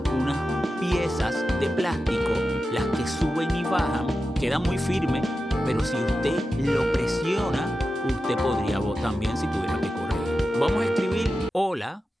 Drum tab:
CC |----------------|----------------|----------------|----------------|
HH |xxxx-xxxxxxx-xox|xxxx-xxxxxxx-xxx|xxxx-xxxxxxx-xox|xxxx-xxxxxxx-xox|
SD |---oo----o-oo-o-|---oo----o-oo---|----o----o-oo---|---oo----o-oo-o-|
BD |o-----o-o-o---o-|------o-o-o---o-|o-----o-o-o-----|o-----o-o-------|

CC |--------------x-|
HH |xxxx-xxxxxxx-x-x|
SD |---oo-------o-o-|
BD |o-----o-o-o---o-|